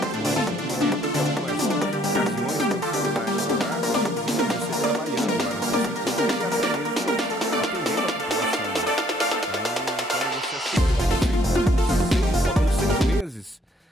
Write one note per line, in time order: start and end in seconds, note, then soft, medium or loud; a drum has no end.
0.00 5.36 D3 medium
0.00 0.08 D3 loud
0.00 1.80 A3 medium
0.00 1.80 C4 medium
0.00 1.80 F4 medium
0.00 0.10 A4 medium
0.00 0.10 C5 loud
0.00 0.10 C5 medium
0.00 kick loud
0.00 closed hi-hat medium
0.13 0.19 A2 medium
0.13 0.21 D4 medium
0.13 closed hi-hat soft
0.25 0.40 D2 loud
0.25 0.28 D3 medium
0.25 0.32 D4 medium
0.25 open hi-hat loud
0.36 0.45 D3 medium
0.36 0.43 F4 medium
0.36 0.43 A4 medium
0.36 0.44 A4 medium
0.36 closed hi-hat soft
0.36 mid tom medium
0.47 0.53 F3 medium
0.47 0.55 D4 medium
0.47 kick loud
0.47 closed hi-hat medium
0.58 0.64 D3 medium
0.58 0.66 D4 medium
0.58 closed hi-hat soft
0.69 0.84 D2 medium
0.69 open hi-hat loud
0.81 0.87 D4 loud
0.81 0.88 D4 medium
0.81 closed hi-hat medium
0.81 mid tom medium
0.92 0.99 D4 medium
0.92 kick loud
0.92 closed hi-hat medium
1.03 1.07 D4 medium
1.03 1.11 F4 medium
1.03 1.11 A4 medium
1.03 closed hi-hat soft
1.14 1.29 D2 medium
1.14 1.23 D3 loud
1.14 1.22 D4 medium
1.14 open hi-hat loud
1.25 1.33 D4 medium
1.25 closed hi-hat soft
1.37 1.43 F3 medium
1.37 1.44 D4 medium
1.37 kick loud
1.37 closed hi-hat medium
1.48 1.54 D3 medium
1.48 1.55 D4 medium
1.48 1.55 G4 medium
1.48 closed hi-hat medium
1.59 1.74 D2 medium
1.59 1.66 D4 medium
1.59 1.67 D4 medium
1.59 open hi-hat loud
1.59 mid tom medium
1.65 closed hi-hat medium
1.70 1.78 D4 medium
1.70 1.76 D4 loud
1.70 closed hi-hat soft
1.81 1.87 G3 loud
1.81 3.59 G3 medium
1.81 7.15 A#3 medium
1.81 3.59 G4 medium
1.81 1.89 A#4 medium
1.81 1.89 D5 loud
1.81 kick loud
1.81 closed hi-hat medium
1.92 1.99 D3 medium
1.92 2.00 G4 medium
1.92 closed hi-hat soft
2.04 2.19 G1 loud
2.04 2.07 G3 medium
2.04 2.11 G4 medium
2.04 open hi-hat loud
2.15 2.24 G3 medium
2.15 2.22 G4 medium
2.15 2.22 A#4 medium
2.15 2.23 A#4 medium
2.15 closed hi-hat soft
2.15 mid tom medium
2.26 2.32 A#3 medium
2.26 2.34 G4 medium
2.26 kick loud
2.26 closed hi-hat medium
2.37 2.43 G3 medium
2.37 2.45 G4 medium
2.37 closed hi-hat soft
2.49 2.64 G1 medium
2.49 open hi-hat loud
2.60 2.66 G4 loud
2.60 2.67 G4 medium
2.60 closed hi-hat medium
2.60 mid tom medium
2.71 2.78 G4 medium
2.71 2.79 G4 medium
2.71 kick loud
2.71 closed hi-hat medium
2.82 2.90 F4 medium
2.82 2.86 G4 medium
2.82 2.90 A4 loud
2.82 2.90 A4 medium
2.82 closed hi-hat soft
2.93 3.08 G1 medium
2.93 2.97 D4 medium
2.93 3.01 G4 medium
2.93 open hi-hat loud
3.04 3.12 G4 medium
3.04 closed hi-hat medium
3.16 3.22 G3 medium
3.16 3.23 G4 medium
3.16 kick loud
3.16 closed hi-hat medium
3.27 3.36 G3 loud
3.27 3.34 A#3 medium
3.27 3.34 G4 loud
3.27 3.35 G4 medium
3.27 closed hi-hat medium
3.38 3.53 G1 medium
3.38 3.46 G4 medium
3.38 open hi-hat loud
3.44 closed hi-hat medium
3.49 3.55 D3 medium
3.49 3.57 G4 medium
3.49 closed hi-hat soft
3.49 mid tom medium
3.61 5.38 A3 medium
3.61 3.66 A#3 loud
3.61 5.38 F4 loud
3.61 3.68 D5 medium
3.61 3.68 F5 medium
3.61 kick loud
3.61 snare soft
3.61 closed hi-hat medium
3.61 riser medium
3.72 3.78 F3 medium
3.72 3.79 A#4 medium
3.72 closed hi-hat soft
3.83 3.98 A#1 loud
3.83 3.87 A#3 medium
3.83 3.90 A#4 medium
3.83 3.91 A#4 medium
3.83 open hi-hat loud
3.94 4.03 A#3 medium
3.94 4.02 A#4 medium
3.94 4.02 D5 medium
3.94 snare soft
3.94 closed hi-hat soft
3.94 mid tom medium
4.05 4.11 D4 medium
4.05 4.13 A#4 medium
4.05 kick loud
4.05 closed hi-hat medium
4.17 4.22 A#3 medium
4.17 4.24 A#4 medium
4.17 closed hi-hat soft
4.28 4.43 A#1 medium
4.28 snare soft
4.28 open hi-hat loud
4.39 4.45 A#4 medium
4.39 4.46 A#4 medium
4.39 closed hi-hat medium
4.39 mid tom medium
4.50 4.56 A#3 medium
4.50 4.58 D5 medium
4.50 4.58 F5 medium
4.50 kick loud
4.50 snare medium
4.50 closed hi-hat medium
4.61 4.67 F3 medium
4.61 4.69 A#4 medium
4.61 closed hi-hat soft
4.72 4.87 A#1 medium
4.72 4.76 A#3 medium
4.72 4.80 A#4 medium
4.72 open hi-hat loud
4.84 4.93 A#3 medium
4.84 4.91 A#4 medium
4.84 4.91 D5 medium
4.84 closed hi-hat medium
4.95 5.01 D4 medium
4.95 5.02 A#4 medium
4.95 kick loud
4.95 closed hi-hat medium
5.06 5.12 A#3 medium
5.06 5.13 A#4 medium
5.06 5.14 A#4 medium
5.06 closed hi-hat medium
5.17 5.32 A#1 medium
5.17 snare medium
5.17 open hi-hat loud
5.17 mid tom medium
5.23 closed hi-hat medium
5.28 5.36 A#4 medium
5.28 5.34 A#4 medium
5.28 5.36 A#4 medium
5.28 closed hi-hat soft
5.39 7.17 D3 medium
5.39 7.17 G3 medium
5.39 5.46 A#3 loud
5.39 7.17 G4 medium
5.39 5.47 D5 medium
5.39 5.47 F5 loud
5.39 kick loud
5.39 snare medium
5.39 closed hi-hat medium
5.51 5.57 F3 medium
5.51 5.58 A#4 medium
5.51 closed hi-hat medium
5.62 5.77 G1 loud
5.62 5.66 A#3 medium
5.62 5.69 A#4 medium
5.62 5.70 A#4 medium
5.62 open hi-hat loud
5.73 5.82 A#3 medium
5.73 5.81 A#4 medium
5.73 5.81 D5 medium
5.73 closed hi-hat medium
5.73 mid tom medium
5.84 5.90 D4 medium
5.84 5.92 A#4 medium
5.84 kick loud
5.84 closed hi-hat medium
5.96 6.01 A#3 medium
5.96 6.03 A#4 medium
5.96 closed hi-hat medium
6.07 6.22 G1 loud
6.07 snare medium
6.07 open hi-hat loud
6.18 6.25 A#4 medium
6.18 6.24 A#4 medium
6.18 6.26 A#4 medium
6.18 closed hi-hat medium
6.18 mid tom medium
6.29 6.35 A#3 loud
6.29 6.37 D5 medium
6.29 6.37 F5 medium
6.29 6.37 F5 loud
6.29 kick loud
6.29 snare medium
6.29 closed hi-hat medium
6.40 6.46 F3 medium
6.40 6.48 A#4 medium
6.40 closed hi-hat medium
6.52 6.67 G1 medium
6.52 6.55 A#3 medium
6.52 6.59 A#4 medium
6.52 open hi-hat loud
6.63 6.72 A#3 medium
6.63 6.70 A#4 medium
6.63 6.70 D5 medium
6.63 snare medium
6.63 closed hi-hat medium
6.74 6.80 D4 medium
6.74 6.81 A#4 medium
6.74 6.82 A#4 medium
6.74 kick loud
6.74 closed hi-hat medium
6.85 6.91 A#3 medium
6.85 6.93 A#4 medium
6.85 closed hi-hat medium
6.96 7.11 G1 medium
6.96 snare medium
6.96 open hi-hat loud
7.02 closed hi-hat medium
7.08 7.13 A#4 loud
7.08 7.15 A#4 medium
7.08 closed hi-hat medium
7.08 mid tom medium
7.19 8.96 D#3 medium
7.19 7.25 A3 loud
7.19 10.29 A3 medium
7.19 10.29 C4 medium
7.19 10.29 F4 loud
7.19 7.26 D5 medium
7.19 7.26 F5 loud
7.19 kick loud
7.19 snare medium
7.19 closed hi-hat medium
7.30 7.36 F3 medium
7.30 7.38 A4 medium
7.30 closed hi-hat medium
7.41 7.56 F1 loud
7.41 7.45 A3 medium
7.41 7.49 A4 medium
7.41 snare medium
7.41 open hi-hat loud
7.52 7.61 A3 medium
7.52 7.60 A4 medium
7.52 7.60 D5 medium
7.52 closed hi-hat medium
7.52 mid tom medium
7.63 7.69 A3 loud
7.63 7.71 D5 medium
7.63 7.71 F5 loud
7.63 kick loud
7.63 snare medium
7.63 closed hi-hat medium
7.75 7.81 F3 medium
7.75 7.82 A4 medium
7.75 closed hi-hat medium
7.86 8.01 F1 medium
7.86 7.90 A3 medium
7.86 7.93 A4 medium
7.86 7.94 A4 medium
7.86 snare medium
7.86 open hi-hat loud
7.97 8.06 A3 medium
7.97 8.05 A4 medium
7.97 8.05 D5 medium
7.97 8.05 D5 loud
7.97 closed hi-hat medium
7.97 mid tom medium
8.08 8.14 A3 loud
8.08 8.16 D5 medium
8.08 8.16 F5 loud
8.08 8.16 F5 medium
8.08 kick loud
8.08 snare medium
8.08 closed hi-hat medium
8.20 8.25 F3 medium
8.20 8.27 A4 medium
8.20 closed hi-hat medium
8.31 8.46 F1 medium
8.31 8.34 A3 medium
8.31 8.38 A4 medium
8.31 snare medium
8.31 open hi-hat loud
8.42 8.51 A3 medium
8.42 8.49 A4 medium
8.42 8.49 D5 loud
8.42 closed hi-hat medium
8.53 8.59 A3 loud
8.53 8.61 D5 medium
8.53 8.61 F5 medium
8.53 8.61 F5 loud
8.53 kick loud
8.53 snare medium
8.53 closed hi-hat medium
8.64 8.70 F3 medium
8.64 8.72 A4 medium
8.64 closed hi-hat medium
8.75 8.90 F1 medium
8.75 8.79 A3 medium
8.75 8.83 A4 medium
8.75 snare medium
8.75 open hi-hat loud
8.75 mid tom medium
8.81 closed hi-hat medium
8.86 8.96 A3 medium
8.86 8.94 A4 medium
8.86 8.94 D5 medium
8.86 8.94 D5 loud
8.86 closed hi-hat medium
8.98 10.31 D3 medium
8.98 9.04 A3 loud
8.98 9.05 D5 medium
8.98 9.05 F5 loud
8.98 kick loud
8.98 snare medium
8.98 closed hi-hat medium
9.09 9.15 F3 medium
9.09 9.16 A4 medium
9.09 9.17 A4 medium
9.09 snare medium
9.09 closed hi-hat medium
9.20 9.35 F1 loud
9.20 9.26 A3 loud
9.20 9.28 D5 medium
9.20 9.28 F5 loud
9.20 snare medium
9.20 open hi-hat loud
9.31 9.37 F3 medium
9.31 9.39 A4 medium
9.31 snare medium
9.31 closed hi-hat medium
9.31 mid tom medium
9.43 9.49 A3 loud
9.43 9.50 D5 medium
9.43 9.50 F5 loud
9.43 kick loud
9.43 snare loud
9.43 closed hi-hat medium
9.54 9.60 F3 medium
9.54 9.61 A4 medium
9.54 snare medium
9.54 closed hi-hat medium
9.65 9.80 F1 loud
9.65 9.71 A3 loud
9.65 9.72 D5 medium
9.65 9.72 F5 loud
9.65 kick medium
9.65 snare loud
9.65 open hi-hat loud
9.76 9.82 F3 medium
9.76 9.84 A4 medium
9.76 snare medium
9.76 closed hi-hat medium
9.76 mid tom medium
9.87 9.93 A3 loud
9.87 9.95 D5 medium
9.87 9.95 F5 loud
9.87 kick loud
9.87 snare medium
9.87 closed hi-hat medium
9.87 reverse cymbal medium
9.98 10.05 F3 medium
9.98 10.06 A4 medium
9.98 snare medium
9.98 closed hi-hat medium
10.10 10.25 F1 medium
10.10 10.16 A3 loud
10.10 10.17 D5 medium
10.10 10.17 F5 loud
10.10 snare loud
10.10 open hi-hat loud
10.10 mid tom medium
10.21 10.27 F3 medium
10.21 10.28 A4 medium
10.21 snare loud
10.21 closed hi-hat medium
10.32 snare medium
10.43 snare medium
10.66 snare medium
10.77 12.54 D#3 medium
10.77 10.83 F3 loud
10.77 12.54 A3 medium
10.77 12.54 C4 medium
10.77 12.54 F4 medium
10.77 10.84 A4 medium
10.77 10.84 C5 loud
10.77 10.85 C5 loud
10.77 kick loud
10.77 closed hi-hat loud
10.77 crash loud
10.77 sub drop medium
10.88 10.94 C3 medium
10.88 10.96 F4 medium
10.88 closed hi-hat soft
10.99 11.14 F1 loud
10.99 11.03 F3 medium
10.99 11.07 F4 medium
10.99 open hi-hat loud
11.11 11.19 F3 medium
11.11 11.18 F4 medium
11.11 11.18 A4 medium
11.11 closed hi-hat soft
11.22 11.28 A3 medium
11.22 11.29 F4 medium
11.22 kick loud
11.22 snare loud
11.22 closed hi-hat loud
11.22 mid tom medium
11.33 11.39 F3 medium
11.33 11.40 F4 medium
11.33 11.41 F4 medium
11.33 closed hi-hat soft
11.33 mid tom medium
11.44 11.59 F1 loud
11.44 open hi-hat loud
11.55 11.63 F4 medium
11.55 11.61 F4 loud
11.55 11.63 F4 medium
11.55 closed hi-hat soft
11.55 mid tom medium
11.66 11.74 F4 medium
11.66 kick loud
11.66 closed hi-hat medium
11.78 11.85 F4 medium
11.78 11.81 F4 medium
11.78 11.85 A4 medium
11.78 11.85 A4 loud
11.78 closed hi-hat soft
11.89 12.04 F1 medium
11.89 11.98 F3 loud
11.89 11.96 F4 medium
11.89 open hi-hat loud
11.89 mid tom medium
12.00 12.07 F4 medium
12.00 12.08 F4 medium
12.00 closed hi-hat soft
12.11 12.17 A3 medium
12.11 12.19 F4 medium
12.11 kick loud
12.11 snare loud
12.11 closed hi-hat loud
12.22 12.28 F3 medium
12.22 12.30 D#4 medium
12.22 12.30 G4 medium
12.22 closed hi-hat soft
12.34 12.49 F1 medium
12.34 12.41 F4 medium
12.34 open hi-hat loud
12.45 12.52 F4 medium
12.45 12.51 F4 loud
12.45 12.52 F4 medium
12.56 13.21 D3 medium
12.56 12.62 G3 loud
12.56 13.21 G3 medium
12.56 13.21 A#3 medium
12.56 13.21 G4 medium
12.56 12.64 A#4 medium
12.56 12.64 D5 loud
12.56 kick loud
12.56 closed hi-hat medium
12.67 12.73 D3 medium
12.67 12.75 G4 medium
12.67 closed hi-hat soft
12.78 12.93 G1 loud
12.78 12.82 G3 medium
12.78 12.86 G4 medium
12.78 open hi-hat loud
12.90 12.99 G3 medium
12.90 12.97 G4 medium
12.90 12.97 A#4 medium
12.90 closed hi-hat soft
13.01 13.07 A#3 medium
13.01 13.08 G4 medium
13.01 kick loud
13.01 snare loud
13.01 closed hi-hat medium
13.01 mid tom medium
13.12 13.18 G3 medium
13.12 13.19 G4 medium
13.12 13.20 G4 medium
13.12 closed hi-hat soft
13.12 mid tom medium